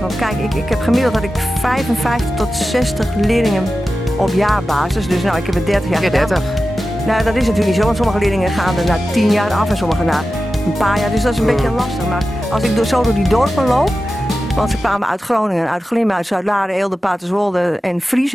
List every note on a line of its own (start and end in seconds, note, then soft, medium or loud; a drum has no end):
0.00 0.25 G#1 medium
0.00 0.09 G#3 soft
0.00 0.10 C4 soft
0.00 0.10 D#4 medium
0.00 0.10 G4 medium
0.00 0.11 D#5 medium
0.09 0.29 D#3 medium
0.09 0.30 G#3 medium
0.09 0.31 C4 medium
0.09 0.32 C4 medium
0.09 0.32 D#4 medium
0.09 0.31 F4 medium
0.09 0.52 F5 medium
0.09 snare medium
0.09 closed hi-hat medium
0.31 0.49 C#2 medium
0.31 0.50 D#3 medium
0.31 0.52 G#3 medium
0.31 0.52 C4 medium
0.31 0.52 D#4 medium
0.31 0.53 F4 medium
0.31 0.52 G#4 medium
0.31 closed hi-hat medium
0.51 0.79 D#2 medium
0.51 0.83 D#3 medium
0.51 0.83 G3 medium
0.51 0.83 A#3 medium
0.51 0.81 D#4 medium
0.51 0.73 G4 medium
0.51 0.73 A#4 medium
0.51 0.91 D#5 medium
0.51 kick loud
0.51 closed hi-hat medium
0.72 0.94 G#4 medium
0.72 0.93 C5 medium
0.72 kick medium
0.72 closed hi-hat medium
0.82 1.10 F2 medium
0.82 1.14 G3 soft
0.82 1.15 A#3 soft
0.82 1.14 D#4 soft
0.94 1.34 G4 medium
0.94 1.33 A#4 medium
0.94 1.38 D#5 medium
0.94 snare loud
0.94 closed hi-hat medium
1.14 1.33 D#2 medium
1.14 1.76 D#3 medium
1.14 1.67 G3 medium
1.14 1.66 A#3 medium
1.14 1.66 D#4 medium
1.14 kick medium
1.14 closed hi-hat medium
1.35 1.53 F2 medium
1.35 1.57 G4 medium
1.35 1.57 A#4 medium
1.35 1.99 G5 loud
1.35 kick medium
1.35 closed hi-hat medium
1.56 1.74 G2 medium
1.56 1.78 F4 medium
1.56 1.78 G#4 medium
1.56 kick medium
1.56 closed hi-hat medium
1.66 1.76 G3 soft
1.66 1.77 A#3 soft
1.66 1.77 D#4 soft
1.76 1.95 D#2 medium
1.76 1.96 D#3 medium
1.76 1.97 G3 medium
1.76 1.98 A#3 medium
1.76 1.99 D#4 medium
1.76 1.99 G4 medium
1.76 snare medium
1.76 closed hi-hat medium
1.98 2.16 C#2 medium
1.98 2.18 D#3 medium
1.98 2.19 G3 medium
1.98 2.19 A#3 medium
1.98 2.18 D#4 medium
1.98 2.19 G4 medium
1.98 2.20 A#4 medium
1.98 open hi-hat medium
2.18 2.46 C#2 loud
2.18 2.50 C#3 medium
2.18 2.50 F3 medium
2.18 2.51 G#3 medium
2.18 2.51 D#4 medium
2.18 2.49 F4 medium
2.18 2.41 F4 medium
2.18 2.40 G#4 medium
2.18 2.64 F5 loud
2.18 kick medium
2.18 closed hi-hat medium
2.40 2.62 G4 medium
2.40 2.61 A#4 medium
2.40 kick medium
2.40 closed hi-hat medium
2.51 2.77 D#2 medium
2.51 2.81 G#3 soft
2.51 2.82 D#4 soft
2.51 2.82 F4 soft
2.61 3.01 F4 medium
2.61 3.01 G#4 medium
2.61 3.05 D#5 medium
2.61 snare loud
2.61 closed hi-hat medium
2.82 3.00 C#2 medium
2.82 3.39 F3 medium
2.82 3.34 G#3 medium
2.82 3.35 D#4 medium
2.82 3.34 F4 medium
2.82 kick medium
2.82 closed hi-hat medium
3.02 3.25 F2 medium
3.02 3.24 F4 medium
3.02 3.24 G#4 medium
3.02 3.27 F5 loud
3.02 kick medium
3.02 closed hi-hat medium
3.23 3.59 C#2 medium
3.23 3.45 D#4 medium
3.23 3.45 G4 medium
3.23 3.66 D#5 medium
3.23 kick medium
3.23 closed hi-hat medium
3.34 3.44 G#3 soft
3.34 3.45 D#4 soft
3.34 3.45 F4 soft
3.44 3.63 F3 medium
3.44 3.64 G#3 medium
3.44 3.66 C#4 medium
3.44 3.65 D#4 medium
3.44 3.65 F4 medium
3.44 3.66 F4 medium
3.44 snare medium
3.44 closed hi-hat medium
3.64 3.83 G#1 medium
3.64 3.85 F3 medium
3.64 3.86 G#3 medium
3.64 3.87 D#4 medium
3.64 3.87 F4 medium
3.64 3.86 F4 medium
3.64 3.86 G#4 medium
3.64 3.86 C#5 medium
3.64 closed hi-hat medium
3.86 4.13 A#1 loud
3.86 4.18 A#2 medium
3.86 4.18 F3 medium
3.86 4.18 A#3 medium
3.86 4.18 C#4 medium
3.86 4.17 F4 medium
3.86 4.08 F4 medium
3.86 4.08 G#4 loud
3.86 4.67 A#4 medium
3.86 4.16 C5 medium
3.86 kick loud
3.86 closed hi-hat medium
4.07 4.28 G4 medium
4.07 4.28 A#4 medium
4.07 kick medium
4.07 closed hi-hat medium
4.17 4.44 C2 medium
4.17 4.47 A#3 soft
4.17 4.48 C#4 soft
4.17 4.49 F4 soft
4.17 4.49 C5 soft
4.28 4.68 F4 medium
4.28 4.68 G#4 medium
4.28 snare loud
4.28 closed hi-hat medium
4.48 4.67 A#1 medium
4.48 5.01 A#3 medium
4.48 5.01 C#4 medium
4.48 5.00 F4 medium
4.48 4.99 C5 medium
4.48 kick medium
4.48 closed hi-hat medium
4.69 4.88 C2 medium
4.69 4.91 F4 medium
4.69 4.90 G#4 medium
4.69 closed hi-hat medium
4.90 5.08 C#2 medium
4.90 5.11 D#4 medium
4.90 5.11 G4 medium
4.90 kick medium
4.90 closed hi-hat medium
5.00 5.09 A#3 soft
5.00 5.10 C#4 soft
5.00 5.11 F4 medium
5.00 5.11 C5 medium
5.10 5.29 A#1 medium
5.10 5.30 A#3 medium
5.10 5.31 C#4 medium
5.10 5.32 C#4 medium
5.10 5.31 F4 medium
5.10 5.32 F4 medium
5.10 5.33 C5 medium
5.10 snare medium
5.10 closed hi-hat medium
5.32 5.50 G#1 medium
5.32 5.53 A#3 medium
5.32 5.53 C#4 medium
5.32 5.53 F4 medium
5.32 5.54 F4 medium
5.32 5.51 G#4 medium
5.32 5.54 C5 medium
5.32 closed hi-hat medium
5.52 5.80 G#1 medium
5.52 5.85 G#2 medium
5.52 5.85 D#3 medium
5.52 5.85 G#3 medium
5.52 5.84 C4 medium
5.52 5.74 D#4 medium
5.52 5.83 D#4 medium
5.52 5.74 G#4 medium
5.52 5.92 C5 medium
5.52 kick loud
5.52 closed hi-hat medium
5.74 5.94 G4 medium
5.74 5.95 A#4 medium
5.74 kick medium
5.74 closed hi-hat medium
5.84 6.11 A#1 medium
5.84 6.15 G#3 soft
5.84 6.16 C4 soft
5.84 6.16 D#4 medium
5.94 6.34 D#4 medium
5.94 6.34 G#4 medium
5.94 6.34 D#5 medium
5.94 snare loud
5.94 closed hi-hat medium
6.15 6.34 G#1 medium
6.15 6.77 D#3 medium
6.15 6.69 G#3 medium
6.15 6.68 C4 medium
6.15 6.67 D#4 medium
6.15 kick medium
6.15 closed hi-hat medium
6.36 6.54 C2 medium
6.36 6.56 D#4 medium
6.36 6.56 G#4 medium
6.36 6.81 D#5 loud
6.36 kick medium
6.36 closed hi-hat medium
6.57 7.00 G#1 medium
6.57 6.77 D#4 medium
6.57 6.78 G4 medium
6.57 kick medium
6.57 closed hi-hat medium
6.68 6.78 G#3 soft
6.68 6.78 C4 soft
6.68 6.78 D#4 medium
6.78 6.97 D#3 medium
6.78 6.98 G#3 medium
6.78 6.99 C4 medium
6.78 6.99 D#4 medium
6.78 6.98 F4 medium
6.78 7.21 F5 medium
6.78 snare loud
6.78 closed hi-hat medium
6.98 7.17 C#2 medium
6.98 7.18 D#3 medium
6.98 7.20 G#3 medium
6.98 7.20 C4 medium
6.98 7.20 D#4 medium
6.98 7.21 F4 medium
6.98 7.20 G#4 medium
6.98 closed hi-hat medium
7.20 7.47 D#2 loud
7.20 7.51 D#3 medium
7.20 7.52 G3 medium
7.20 7.51 A#3 medium
7.20 7.49 D#4 medium
7.20 7.41 G4 medium
7.20 7.41 A#4 loud
7.20 8.06 D#5 loud
7.20 kick medium
7.20 closed hi-hat medium
7.41 7.63 G#4 medium
7.41 7.62 C5 medium
7.41 kick medium
7.41 closed hi-hat medium
7.51 7.78 F2 medium
7.51 7.82 G3 soft
7.51 7.83 A#3 soft
7.51 7.83 D#4 soft
7.62 8.02 G4 medium
7.62 8.02 A#4 medium
7.62 snare loud
7.62 closed hi-hat medium
7.82 8.01 D#2 medium
7.82 8.35 D#3 medium
7.82 8.36 G3 medium
7.82 8.35 A#3 medium
7.82 8.34 D#4 medium
7.82 kick medium
7.82 closed hi-hat medium
8.03 8.22 F2 medium
8.03 8.24 G4 medium
8.03 8.25 A#4 medium
8.03 8.25 G5 loud
8.03 kick medium
8.03 closed hi-hat medium
8.24 8.43 G2 medium
8.24 8.46 F4 medium
8.24 8.44 G#4 medium
8.24 8.68 G5 medium
8.24 kick medium
8.24 closed hi-hat medium
8.35 8.45 G3 soft
8.35 8.45 A#3 soft
8.35 8.46 D#4 soft
8.45 8.64 D#2 medium
8.45 8.64 D#3 medium
8.45 8.65 G3 medium
8.45 8.66 A#3 medium
8.45 8.67 D#4 medium
8.45 8.66 G4 medium
8.45 snare soft
8.56 snare medium
8.65 8.85 C#2 medium
8.65 8.87 D#3 medium
8.65 8.87 G3 medium
8.65 8.88 A#3 medium
8.65 8.88 D#4 medium
8.65 8.87 G4 medium
8.65 8.86 A#4 medium
8.65 9.10 F5 loud
8.65 snare medium
8.77 snare medium
8.86 9.14 F2 medium
8.86 9.40 F3 medium
8.86 9.41 G#3 medium
8.86 9.39 C4 medium
8.86 9.08 F4 medium
8.86 9.37 F4 medium
8.86 9.07 G#4 loud
8.86 kick loud
8.86 crash medium
9.07 9.29 G4 medium
9.07 9.28 A#4 medium
9.07 9.53 C5 medium
9.07 closed hi-hat medium
9.18 9.45 G2 medium
9.28 9.69 F4 medium
9.28 9.68 G#4 medium
9.28 snare loud
9.28 closed hi-hat medium
9.38 9.60 G#3 soft
9.38 9.59 C4 soft
9.38 9.58 F4 medium
9.50 9.68 F2 medium
9.50 9.73 D#5 medium
9.50 closed hi-hat medium
9.59 9.91 G#3 soft
9.59 9.92 C4 soft
9.59 9.91 F4 medium
9.70 9.89 G#2 medium
9.70 9.92 F4 medium
9.70 9.91 G#4 medium
9.70 10.15 F5 medium
9.70 kick medium
9.70 closed hi-hat medium
9.91 10.27 F2 medium
9.91 10.23 F3 medium
9.91 10.23 G#3 medium
9.91 10.22 C4 medium
9.91 10.12 D#4 medium
9.91 10.21 F4 medium
9.91 10.13 G4 medium
9.91 kick medium
9.91 closed hi-hat medium
10.12 10.34 C4 medium
10.12 10.33 F4 medium
10.12 10.53 D#5 medium
10.12 snare medium
10.12 closed hi-hat medium
10.22 10.33 G#3 soft
10.22 10.33 C4 soft
10.22 10.33 F4 medium
10.33 10.51 G#1 medium
10.33 11.06 G#2 medium
10.33 11.58 D#3 medium
10.33 11.08 G#3 medium
10.33 11.06 C4 medium
10.33 10.54 D#4 medium
10.33 11.05 D#4 medium
10.33 10.53 G#4 medium
10.33 closed hi-hat medium
10.54 10.81 G#1 loud
10.54 10.76 D#4 medium
10.54 10.75 G#4 loud
10.54 10.98 D#5 medium
10.54 kick loud
10.54 closed hi-hat medium
10.75 10.97 G4 medium
10.75 10.96 A#4 medium
10.75 closed hi-hat medium
10.86 11.12 G1 medium
10.96 11.36 D#4 medium
10.96 11.36 G#4 medium
10.96 11.39 F5 medium
10.96 snare loud
10.96 closed hi-hat medium
11.06 11.28 G#3 soft
11.06 11.27 C4 soft
11.06 11.25 D#4 medium
11.17 11.35 G#1 medium
11.17 kick medium
11.17 closed hi-hat medium
11.26 11.59 G#3 soft
11.26 11.59 C4 soft
11.26 11.58 D#4 medium
11.38 11.59 C2 medium
11.38 11.58 D#4 medium
11.38 11.58 G#4 medium
11.38 11.59 D#5 loud
11.38 kick medium
11.38 closed hi-hat medium
11.58 11.77 A#1 medium
11.58 11.90 D#3 medium
11.58 11.91 G#3 medium
11.58 11.90 C4 medium
11.58 11.79 D#4 medium
11.58 11.88 D#4 medium
11.58 11.80 G4 medium
11.58 12.02 G5 medium
11.58 kick medium
11.58 closed hi-hat medium
11.79 11.97 G#1 medium
11.79 12.01 C4 medium
11.79 12.00 F4 medium
11.79 snare loud
11.79 closed hi-hat medium
11.90 12.00 G#3 soft
11.90 12.01 C4 medium
11.90 12.00 D#4 medium
12.00 12.45 C#2 medium
12.00 12.73 C#3 medium
12.00 12.74 F3 medium
12.00 12.74 G#3 medium
12.00 12.73 D#4 medium
12.00 12.20 F4 medium
12.00 12.20 G#4 medium
12.00 12.43 F5 loud
12.00 closed hi-hat medium
12.21 12.42 F4 medium
12.21 12.42 G#4 loud
12.21 kick loud
12.21 closed hi-hat medium
12.21 tambourine soft
12.41 12.63 G4 medium
12.41 12.62 A#4 medium
12.41 12.85 C#5 loud
12.41 closed hi-hat medium
12.41 tambourine medium
12.52 12.79 C#2 medium
12.63 13.03 F4 medium
12.63 13.02 G#4 medium
12.63 snare loud
12.63 closed hi-hat medium
12.63 tambourine medium
12.74 12.96 F3 soft
12.74 12.95 G#3 soft
12.74 12.94 D#4 medium
12.83 13.02 D#2 medium
12.83 13.03 D#5 medium
12.83 closed hi-hat medium
12.83 tambourine soft
12.95 13.25 F3 soft
12.95 13.26 G#3 soft
12.95 13.26 D#4 medium
13.04 13.22 C#2 medium
13.04 13.26 F4 medium
13.04 13.25 G#4 medium
13.04 13.47 F5 loud
13.04 kick medium
13.04 closed hi-hat medium
13.04 tambourine soft
13.25 13.61 F2 medium
13.25 13.57 C#3 medium
13.25 13.57 F3 medium
13.25 13.57 G#3 medium
13.25 13.45 D#4 medium
13.25 13.56 D#4 medium
13.25 13.46 G4 medium
13.25 kick medium
13.25 closed hi-hat medium
13.25 tambourine soft
13.45 13.67 C#4 medium
13.45 13.67 F4 medium
13.45 13.89 D#5 medium
13.45 snare loud
13.45 closed hi-hat medium
13.45 tambourine medium
13.57 13.88 F3 soft
13.57 13.88 G#3 medium
13.57 13.88 D#4 soft
13.67 13.85 C#2 medium
13.67 13.88 F4 medium
13.67 13.87 G#4 medium
13.67 closed hi-hat medium
13.67 tambourine soft
13.87 14.14 D#2 loud
13.87 14.98 D#3 medium
13.87 14.40 G3 medium
13.87 14.39 A#3 medium
13.87 14.09 D#4 medium
13.87 14.39 D#4 medium
13.87 14.08 G4 loud
13.87 14.10 G5 loud
13.87 kick loud
13.87 closed hi-hat loud
13.87 tambourine soft
14.08 14.30 F4 medium
14.08 14.29 G#4 medium
14.08 14.31 G#5 loud
14.08 closed hi-hat medium
14.08 tambourine medium
14.19 14.46 C2 medium
14.29 14.69 D#4 medium
14.29 14.69 G4 medium
14.29 14.50 A#5 loud
14.29 snare loud
14.29 closed hi-hat medium
14.29 tambourine medium
14.39 14.61 G3 soft
14.39 14.60 A#3 soft
14.39 14.59 D#4 medium
14.50 14.68 C#2 medium
14.50 14.70 G5 loud
14.50 kick medium
14.50 closed hi-hat medium
14.50 tambourine soft
14.60 14.72 G3 soft
14.60 14.72 A#3 medium
14.60 14.71 D#4 medium
14.71 14.98 G5 loud
14.71 kick loud
14.71 crash medium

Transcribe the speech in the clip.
Want kijk, ik, ik heb gemiddeld dat ik 55 tot 60 leerlingen op jaarbasis. Dus nou, ik heb het 30 jaar Keer gedaan. 30. Nou, dat is natuurlijk niet zo, want sommige leerlingen gaan er na 10 jaar af en sommige na een paar jaar. Dus dat is een beetje lastig. Maar als ik door, zo door die dorpen loop. Want ze kwamen uit Groningen, uit Glimmen, uit Zuid-Laren, Eelde, Paterswolde en Fries.